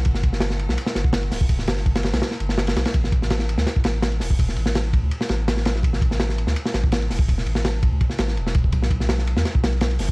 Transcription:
<<
  \new Staff \with { instrumentName = "Synth texture" } { \time 4/4 \key g \major \tempo 4 = 166 <fis' fis''>1~ | <fis' fis''>1 | r1 | r1 |
r1 | r1 | r1 | }
  \new Staff \with { instrumentName = "Sub bass" } { \clef bass \time 4/4 \key g \major g,,8 g,,4~ g,,16 b,,16 r8 g,,4 d,,8~ | d,,8 g,,4~ g,,16 b,,16 r8 g,,4 b,,16 r16 | a,,8 a,,4~ a,,16 d,16 r8 a,,4 e,,8~ | e,,8 a,,4~ a,,16 d,16 r8 a,,4. |
a,,8 a,,4~ a,,16 d,16 r8 a,,4 e,,8~ | e,,8 a,,4~ a,,16 d,16 r8 a,,8 e,,4 | b,,8 b,,4~ b,,16 e,16 r8 b,,4 fis,,8 | }
  \new DrumStaff \with { instrumentName = "Drums" } \drummode { \time 4/4 <bd cymr>16 sn16 <bd cymr>16 sn16 <cymr sn>16 sn16 cymr16 sn16 cymr16 sn16 <cymr sn>16 bd16 <cymr sn>16 cymr16 <hho sn>16 bd16 | <bd cymr>16 sn16 <cymr sn>16 sn16 <bd cymr>16 <cymr sn>16 <cymr sn>16 <cymr sn>16 <cymr sn>16 sn16 cymr16 sn16 <cymr sn>16 <cymr sn>16 <cymr sn>16 <cymr sn>16 | <bd cymr>16 sn16 <bd cymr>16 sn16 <cymr sn>16 sn16 cymr16 sn16 <cymr sn>16 bd16 <cymr sn>16 cymr16 <cymr sn>16 cymr16 <hho sn>16 bd16 | <bd cymr>16 sn16 cymr16 sn16 <cymr sn>8 <bd cymr>8 cymr16 sn16 <cymr sn>8 <cymr sn>16 sn16 <cymr sn>16 sn16 |
<bd cymr>16 sn16 <bd cymr>16 sn16 <cymr sn>16 sn16 cymr16 sn16 cymr16 sn16 <cymr sn>16 bd16 <cymr sn>16 cymr16 <hho sn>16 bd16 | <bd cymr>16 sn16 cymr16 sn16 <cymr sn>8 <bd cymr>8 <bd cymr>16 sn16 <cymr sn>16 sn16 cymr16 sn16 <bd cymr>16 bd16 | <bd cymr>16 sn16 <bd cymr>16 sn16 <cymr sn>16 sn16 cymr16 sn16 <cymr sn>16 bd16 <cymr sn>16 cymr16 <cymr sn>16 cymr16 <hho sn>16 bd16 | }
>>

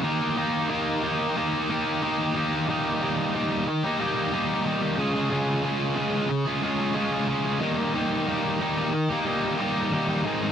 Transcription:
\new Staff \with { instrumentName = "Distorted electric guitar" } { \time 4/4 \key ees \dorian \tempo 4 = 91 <ees bes ees' g'>8 <ees bes ees' g'>8 <ees bes ees' g'>8 <ees bes ees' g'>8 <ees bes ees' g'>8 <ees bes ees' g'>8 <ees bes ees' g'>8 <ees bes ees' g'>8 | \key ees \mixolydian <ees g bes ees' g'>8 <g bes ees' g'>8 <ees g bes ees' g'>16 <bes ees' g'>8 <bes ees' g'>16 <g bes ees' g'>8 <g bes ees' g'>8 <ees g bes ees' g'>16 <bes ees' g'>16 <des aes des' f' aes'>16 <des' f' aes'>16 | <des aes des' f' aes'>8 <aes des' f' aes'>8 <des aes des' f' aes'>16 <des' f' aes'>8 <des' f' aes'>16 <aes des' f' aes'>8 <aes des' f' aes'>8 <des aes des' f' aes'>16 <des' f' aes'>16 <ees g bes ees' g'>16 <bes ees' g'>16 | <ees g bes ees' g'>8 <g bes ees' g'>8 <ees g bes ees' g'>16 <bes ees' g'>8 <bes ees' g'>16 <g bes ees' g'>8 <g bes ees' g'>8 <ees g bes ees' g'>16 <bes ees' g'>16 <aes, ees aes c' ees' aes'>16 <aes c' ees' aes'>16 | }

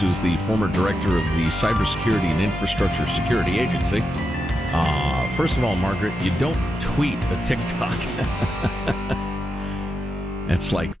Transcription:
<<
  \new Staff \with { instrumentName = "Lead electric guitar" } { \time 4/4 \key f \lydian \tempo 4 = 88 a''8 r4 bes''16 g''16 f''16 d''16 bes'16 g'16 f'16 d'16 f'8~ | f'4. r8 b''16 a''16 b''16 a''16 c'''4~ | c'''2 r2 | r1 | }
  \new Staff \with { instrumentName = "Overdriven electric guitar" } { \time 4/4 \key f \lydian <g, d g b d' g'>2 <g, d g b d' g'>8 <g, d g b d' g'>4 r8 | <f, c f a c' f'>2~ <f, c f a c' f'>8 <f, c f a c' f'>8 <f, c f a c' f'>4 | <bes, d bes d' f'>2~ <bes, d bes d' f'>8 <bes, d bes d' f'>8 <bes, d bes d' f'>4 | <g, d g b d' g'>1 | }
  \new Staff \with { instrumentName = "Overdriven electric guitar" } { \clef bass \time 4/4 \key f \lydian <g, d g>4 <g, d g>4. <g, d g>4 r8 | <f, c f>4. <f, c f>4. <f, c f>4 | <bes, f bes>4. <bes, f bes>4. <bes, f bes>4 | <g, d g>1 | }
  \new Staff \with { instrumentName = "Picked electric bass" } { \clef bass \time 4/4 \key f \lydian g,,8 g,,8 d,8 g,,8 g,,8 g,,8 g,,8 g,,8 | f,,8 a,,8 f,,8 f,,8 d,8 f,,8 c,8 b,,8 | bes,,8 bes,,8 f,,8 bes,,8 bes,,8 bes,,8 bes,,8 bes,,8 | g,,1 | }
  \new DrumStaff \with { instrumentName = "Drums" } \drummode { \time 4/4 hh8 hh8 <hh sn>8 <hh bd>8 hh8 <hh bd>16 sn16 <hh sn>8 hh8 | <hh bd>8 hh8 <hh sn>8 <hh bd>16 sn16 hh8 <hh bd>16 sn16 <hh sn>8 hh8 | <hh bd>8 hh8 <hh sn>8 <hh bd>8 hh8 <hh bd>8 sn8 sn16 sn16 | <cymc bd>4 r4 r4 r4 | }
>>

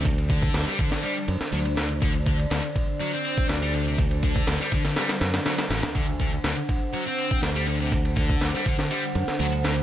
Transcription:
<<
  \new Staff \with { instrumentName = "Ambient pad" } { \time 4/4 \key c \mixolydian \tempo 4 = 122 << { d''1~ | d''1~ | d''1 | fis''1~ |
fis''1 | } \\ { <d d' c''>1~ | <d d' c''>1~ | <d d' c''>1~ | <d d' c''>1~ |
<d d' c''>1 | } >> }
  \new Staff \with { instrumentName = "Distorted electric guitar" } { \clef bass \time 4/4 \key c \mixolydian r8 d8. g16 d16 d16 g16 r8. fis16 r16 d16 r16 | d16 r16 d16 r16 d16 r8. fis16 c'8. d'16 g16 d16 c16 | r8 d8. g16 d16 d16 g16 r8. fis16 r16 d16 r16 | d16 r16 d16 r16 d16 r8. fis16 c'8. d'16 g16 d16 c16 |
r8 d8. g16 d16 d16 g16 r8. fis16 r16 d16 r16 | }
  \new Staff \with { instrumentName = "Fingered electric bass" } { \clef bass \time 4/4 \key c \mixolydian d,8. r16 d,16 r4 r16 fis,16 r16 d,4~ | d,8. r16 d,16 r4. r16 d,4~ | d,8. r16 d,16 r4 r16 fis,16 r8. a,,16 d,16~ | d,8. r16 d,16 r4. r16 d,4~ |
d,8. r16 d,16 r4 r16 fis,16 r16 d,4 | }
  \new DrumStaff \with { instrumentName = "Drums" } \drummode { \time 4/4 <hho bd>16 cymr16 <bd cymr>16 bd16 <cymr sn>16 sn16 <bd cymr>16 sn16 cymr8 cymr16 sn16 cymr16 cymr16 <cymr sn>8 | <bd cymr>8 <bd cymr>16 cymr16 <cymr sn>8 <bd cymr>8 cymr8 cymr16 bd16 <cymr sn>16 cymr16 cymr8 | <hho bd>16 cymr16 <bd cymr>16 bd16 <cymr sn>16 sn16 <bd cymr>16 sn16 <cymr sn>16 <cymr sn>16 <cymr sn>16 <cymr sn>16 <cymr sn>16 <cymr sn>16 <cymr sn>16 <cymr sn>16 | <bd cymr>8 <bd cymr>16 cymr16 <cymr sn>8 <bd cymr>8 cymr8 cymr16 bd16 <cymr sn>16 cymr16 cymr8 |
<hho bd>16 cymr16 <bd cymr>16 bd16 <cymr sn>16 sn16 <bd cymr>16 sn16 cymr8 cymr16 sn16 cymr16 cymr16 <cymr sn>8 | }
>>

